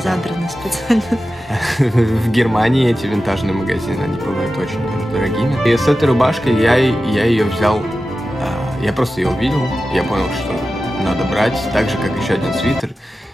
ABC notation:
X:1
M:2/4
L:1/16
Q:1/4=132
K:F
V:1 name="Violin section"
f2 g2 a2 g2 | f6 z2 | z2 a2 z2 b2 | z2 b2 z2 b2 |
z2 a2 z2 c'2 | z2 c'2 z2 c'2 | [K:C] c'2 c'2 b2 b2 | b2 b2 c'2 c'2 |
c'4 b4 | e6 z2 | g2 b2 a2 g2 | e2 d2 g4 |
e2 g2 f2 e2 | c2 B2 e4 |]
V:2 name="Violin section"
[FA]2 [FA]2 [EB]2 [EB]2 | [FA]2 [FA]2 [FA]2 [FA]2 | C4 D4 | E8 |
D4 C4 | C8 | [K:C] D4 E4 | D4 C4 |
A,4 B,4 | E4 G2 A2 | [EG] [CE] [G,C] [EG] [CE] [G,C] [EG] [CE] | [FG] [DF] [B,D] [FG] [DF] [B,D] [FG] [DF] |
[EG] [CE] [G,C] [EG] [CE] [G,C] [EG] [CE] | [EG] [CE] [G,C] [EG] [CE] [G,C] [EG] [CE] |]
V:3 name="Viola section"
A4 c4 | A6 z2 | F2 G2 A B A2 | G2 F2 E4 |
F2 A2 B c B2 | A4 A2 c2 | [K:C] d2 c2 A2 B2 | A2 G2 z4 |
A2 F2 E2 D2 | C4 z4 | [G,C] [G,C] [G,C] [G,C] [G,C] [G,C] [G,C] [G,C] | [G,D] [G,D] [G,D] [G,D] [G,D] [G,D] [G,D] [G,D] |
[G,C] [G,C] [G,C] [G,C] [G,C] [G,C] [G,C] [G,C] | [G,C] [G,C] [G,C] [G,C] [G,C] [G,C] [G,C] [G,C] |]
V:4 name="Cello section" clef=bass
D,4 C,4 | F,,4 F,,4 | F,,3 z F,,3 z | E,,3 z E,,3 z |
F,,3 z G,,3 z | A,,3 z A,,3 z | [K:C] F,,2 F,,2 G,,2 G,,2 | F,,2 F,,2 E,,2 E,,2 |
F,,4 G,,4 | C,6 z2 | C, C, C, C, C, C, C, C, | B,, B,, B,, B,, B,, B,, B,, B,, |
C, C, C, C, C, C, C, C, | E,, E,, E,, E,, E,, E,, E,, E,, |]
V:5 name="Double bass section" clef=bass
D,,4 C,,4 | F,,,4 z4 | F,,,4 F,,,4 | E,,,4 E,,,4 |
F,,,4 G,,,4 | A,,,4 A,,,4 | [K:C] F,,,2 F,,,2 G,,,2 G,,,2 | F,,,2 F,,,2 E,,,2 E,,,2 |
F,,,4 G,,,4 | C,,6 z2 | C,, z C,, z C,, z C,, z | B,,, z B,,, z B,,, z B,,, z |
C,, z C,, z C,, z C,, z | E,,, z E,,, z E,,, z E,,, z |]